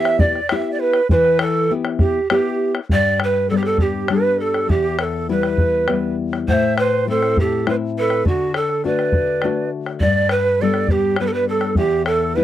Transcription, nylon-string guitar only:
0, 0, Header, 1, 2, 480
1, 0, Start_track
1, 0, Key_signature, 1, "minor"
1, 0, Tempo, 598205
1, 887, Time_signature, 3, 2, 24, 8
1, 4723, Tempo, 588813
1, 10058, End_track
2, 0, Start_track
2, 0, Title_t, "Nylon-string guitar"
2, 0, Program_c, 0, 24
2, 0, Note_on_c, 0, 59, 48
2, 0, Note_on_c, 0, 64, 44
2, 0, Note_on_c, 0, 67, 54
2, 311, Note_off_c, 0, 59, 0
2, 316, Note_off_c, 0, 64, 0
2, 316, Note_off_c, 0, 67, 0
2, 413, Note_on_c, 0, 59, 48
2, 417, Note_on_c, 0, 64, 43
2, 420, Note_on_c, 0, 67, 52
2, 795, Note_off_c, 0, 59, 0
2, 799, Note_off_c, 0, 64, 0
2, 799, Note_off_c, 0, 67, 0
2, 892, Note_on_c, 0, 52, 70
2, 1357, Note_off_c, 0, 52, 0
2, 1369, Note_on_c, 0, 59, 49
2, 1371, Note_on_c, 0, 64, 41
2, 1375, Note_on_c, 0, 67, 51
2, 1754, Note_off_c, 0, 59, 0
2, 1756, Note_off_c, 0, 64, 0
2, 1757, Note_off_c, 0, 67, 0
2, 1851, Note_on_c, 0, 59, 45
2, 1856, Note_on_c, 0, 64, 46
2, 1859, Note_on_c, 0, 67, 52
2, 2236, Note_off_c, 0, 59, 0
2, 2239, Note_off_c, 0, 64, 0
2, 2240, Note_off_c, 0, 67, 0
2, 2336, Note_on_c, 0, 43, 62
2, 2819, Note_on_c, 0, 55, 45
2, 2820, Note_on_c, 0, 59, 42
2, 2822, Note_on_c, 0, 62, 50
2, 3278, Note_off_c, 0, 55, 0
2, 3280, Note_off_c, 0, 59, 0
2, 3282, Note_off_c, 0, 62, 0
2, 3288, Note_on_c, 0, 55, 45
2, 3293, Note_on_c, 0, 59, 42
2, 3299, Note_on_c, 0, 62, 47
2, 3740, Note_off_c, 0, 43, 0
2, 3753, Note_off_c, 0, 55, 0
2, 3756, Note_off_c, 0, 59, 0
2, 3759, Note_off_c, 0, 62, 0
2, 3764, Note_on_c, 0, 40, 58
2, 4246, Note_on_c, 0, 55, 48
2, 4246, Note_on_c, 0, 59, 44
2, 4250, Note_on_c, 0, 64, 50
2, 4709, Note_off_c, 0, 59, 0
2, 4710, Note_off_c, 0, 55, 0
2, 4711, Note_off_c, 0, 64, 0
2, 4719, Note_on_c, 0, 55, 48
2, 4726, Note_on_c, 0, 59, 44
2, 4731, Note_on_c, 0, 64, 52
2, 5173, Note_off_c, 0, 40, 0
2, 5191, Note_off_c, 0, 55, 0
2, 5195, Note_off_c, 0, 59, 0
2, 5196, Note_off_c, 0, 64, 0
2, 5207, Note_on_c, 0, 45, 63
2, 5691, Note_on_c, 0, 57, 46
2, 5696, Note_on_c, 0, 60, 45
2, 5698, Note_on_c, 0, 64, 49
2, 6159, Note_off_c, 0, 57, 0
2, 6161, Note_off_c, 0, 60, 0
2, 6162, Note_off_c, 0, 64, 0
2, 6172, Note_on_c, 0, 57, 45
2, 6176, Note_on_c, 0, 60, 43
2, 6179, Note_on_c, 0, 64, 55
2, 6622, Note_off_c, 0, 45, 0
2, 6639, Note_off_c, 0, 57, 0
2, 6642, Note_off_c, 0, 60, 0
2, 6643, Note_off_c, 0, 64, 0
2, 6649, Note_on_c, 0, 50, 62
2, 7133, Note_on_c, 0, 57, 48
2, 7140, Note_on_c, 0, 62, 45
2, 7142, Note_on_c, 0, 66, 53
2, 7600, Note_off_c, 0, 57, 0
2, 7602, Note_off_c, 0, 62, 0
2, 7604, Note_off_c, 0, 66, 0
2, 7618, Note_on_c, 0, 57, 47
2, 7625, Note_on_c, 0, 62, 42
2, 7629, Note_on_c, 0, 66, 49
2, 8059, Note_off_c, 0, 50, 0
2, 8081, Note_off_c, 0, 57, 0
2, 8085, Note_off_c, 0, 62, 0
2, 8086, Note_off_c, 0, 66, 0
2, 8097, Note_on_c, 0, 43, 63
2, 8579, Note_on_c, 0, 55, 47
2, 8582, Note_on_c, 0, 59, 39
2, 8584, Note_on_c, 0, 62, 50
2, 9039, Note_off_c, 0, 55, 0
2, 9040, Note_off_c, 0, 59, 0
2, 9041, Note_off_c, 0, 62, 0
2, 9054, Note_on_c, 0, 55, 45
2, 9056, Note_on_c, 0, 59, 41
2, 9059, Note_on_c, 0, 62, 50
2, 9495, Note_off_c, 0, 43, 0
2, 9514, Note_off_c, 0, 59, 0
2, 9515, Note_off_c, 0, 55, 0
2, 9517, Note_off_c, 0, 62, 0
2, 9521, Note_on_c, 0, 40, 68
2, 10001, Note_on_c, 0, 55, 47
2, 10007, Note_on_c, 0, 59, 43
2, 10012, Note_on_c, 0, 64, 52
2, 10058, Note_off_c, 0, 40, 0
2, 10058, Note_off_c, 0, 55, 0
2, 10058, Note_off_c, 0, 59, 0
2, 10058, Note_off_c, 0, 64, 0
2, 10058, End_track
0, 0, End_of_file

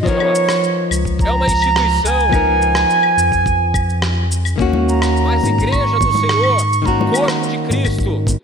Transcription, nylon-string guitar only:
0, 0, Header, 1, 2, 480
1, 0, Start_track
1, 0, Tempo, 566038
1, 53, Time_signature, 4, 2, 24, 8
1, 7123, End_track
2, 0, Start_track
2, 0, Title_t, "Nylon-string guitar"
2, 0, Program_c, 0, 24
2, 26, Note_on_c, 0, 53, 74
2, 44, Note_on_c, 0, 59, 70
2, 61, Note_on_c, 0, 63, 67
2, 79, Note_on_c, 0, 70, 81
2, 1691, Note_off_c, 0, 53, 0
2, 1700, Note_off_c, 0, 59, 0
2, 1708, Note_off_c, 0, 63, 0
2, 1717, Note_off_c, 0, 70, 0
2, 1944, Note_on_c, 0, 53, 75
2, 1961, Note_on_c, 0, 59, 72
2, 1980, Note_on_c, 0, 63, 67
2, 1995, Note_on_c, 0, 70, 78
2, 3610, Note_off_c, 0, 53, 0
2, 3619, Note_off_c, 0, 59, 0
2, 3628, Note_off_c, 0, 63, 0
2, 3635, Note_off_c, 0, 70, 0
2, 3866, Note_on_c, 0, 51, 74
2, 3882, Note_on_c, 0, 58, 65
2, 3899, Note_on_c, 0, 61, 69
2, 3915, Note_on_c, 0, 66, 80
2, 5531, Note_off_c, 0, 51, 0
2, 5539, Note_off_c, 0, 58, 0
2, 5547, Note_off_c, 0, 61, 0
2, 5556, Note_off_c, 0, 66, 0
2, 5783, Note_on_c, 0, 51, 77
2, 5800, Note_on_c, 0, 58, 69
2, 5813, Note_on_c, 0, 61, 65
2, 5834, Note_on_c, 0, 66, 88
2, 7123, Note_off_c, 0, 51, 0
2, 7123, Note_off_c, 0, 58, 0
2, 7123, Note_off_c, 0, 61, 0
2, 7123, Note_off_c, 0, 66, 0
2, 7123, End_track
0, 0, End_of_file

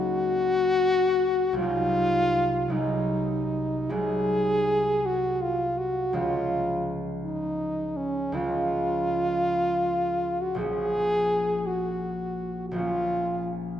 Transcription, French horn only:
0, 0, Header, 1, 2, 480
1, 0, Start_track
1, 0, Key_signature, -5, "major"
1, 0, Tempo, 739827
1, 1028, Time_signature, 12, 3, 24, 8
1, 1510, Tempo, 784314
1, 2950, Tempo, 732601
1, 8919, End_track
2, 0, Start_track
2, 0, Title_t, "French horn"
2, 0, Program_c, 0, 60
2, 0, Note_on_c, 0, 66, 109
2, 1004, Note_off_c, 0, 66, 0
2, 1032, Note_on_c, 0, 65, 114
2, 1747, Note_on_c, 0, 63, 80
2, 1757, Note_off_c, 0, 65, 0
2, 2479, Note_on_c, 0, 68, 100
2, 2488, Note_off_c, 0, 63, 0
2, 3198, Note_on_c, 0, 66, 88
2, 3207, Note_off_c, 0, 68, 0
2, 3435, Note_on_c, 0, 65, 83
2, 3445, Note_off_c, 0, 66, 0
2, 3672, Note_on_c, 0, 66, 81
2, 3682, Note_off_c, 0, 65, 0
2, 3915, Note_on_c, 0, 65, 92
2, 3925, Note_off_c, 0, 66, 0
2, 4453, Note_off_c, 0, 65, 0
2, 4633, Note_on_c, 0, 63, 78
2, 5104, Note_on_c, 0, 61, 81
2, 5114, Note_off_c, 0, 63, 0
2, 5355, Note_on_c, 0, 65, 101
2, 5365, Note_off_c, 0, 61, 0
2, 6708, Note_on_c, 0, 66, 79
2, 6717, Note_off_c, 0, 65, 0
2, 6816, Note_off_c, 0, 66, 0
2, 6822, Note_on_c, 0, 68, 106
2, 7526, Note_on_c, 0, 66, 77
2, 7535, Note_off_c, 0, 68, 0
2, 8195, Note_off_c, 0, 66, 0
2, 8199, Note_on_c, 0, 66, 60
2, 8239, Note_on_c, 0, 65, 100
2, 8249, Note_off_c, 0, 66, 0
2, 8778, Note_off_c, 0, 65, 0
2, 8919, End_track
0, 0, End_of_file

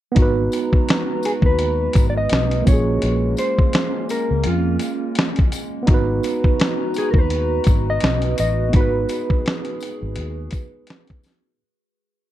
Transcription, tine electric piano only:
0, 0, Header, 1, 2, 480
1, 0, Start_track
1, 0, Tempo, 714286
1, 112, Time_signature, 4, 2, 24, 8
1, 8276, End_track
2, 0, Start_track
2, 0, Title_t, "Tine electric piano"
2, 0, Program_c, 0, 4
2, 79, Note_on_c, 0, 59, 71
2, 102, Note_on_c, 0, 63, 65
2, 127, Note_on_c, 0, 66, 66
2, 149, Note_on_c, 0, 71, 75
2, 227, Control_c, 0, 64, 127
2, 1748, Note_off_c, 0, 59, 0
2, 1760, Note_off_c, 0, 63, 0
2, 1760, Note_on_c, 0, 58, 59
2, 1772, Note_off_c, 0, 66, 0
2, 1783, Note_off_c, 0, 71, 0
2, 1783, Note_on_c, 0, 61, 52
2, 1801, Control_c, 0, 64, 0
2, 1810, Note_on_c, 0, 65, 47
2, 1835, Note_on_c, 0, 68, 66
2, 1906, Control_c, 0, 64, 127
2, 3669, Note_off_c, 0, 58, 0
2, 3680, Note_off_c, 0, 61, 0
2, 3694, Note_off_c, 0, 65, 0
2, 3706, Note_off_c, 0, 68, 0
2, 3916, Note_on_c, 0, 59, 63
2, 3943, Note_on_c, 0, 63, 76
2, 3961, Control_c, 0, 64, 0
2, 3968, Note_on_c, 0, 66, 68
2, 3991, Note_on_c, 0, 71, 76
2, 4061, Control_c, 0, 64, 127
2, 5827, Note_off_c, 0, 59, 0
2, 5840, Note_off_c, 0, 63, 0
2, 5841, Note_on_c, 0, 59, 55
2, 5853, Note_off_c, 0, 66, 0
2, 5865, Note_off_c, 0, 71, 0
2, 5866, Note_on_c, 0, 63, 60
2, 5891, Note_on_c, 0, 66, 54
2, 5918, Note_on_c, 0, 71, 67
2, 7750, Note_off_c, 0, 59, 0
2, 7762, Note_off_c, 0, 63, 0
2, 7775, Note_off_c, 0, 66, 0
2, 7788, Note_off_c, 0, 71, 0
2, 7799, Control_c, 0, 64, 0
2, 8276, End_track
0, 0, End_of_file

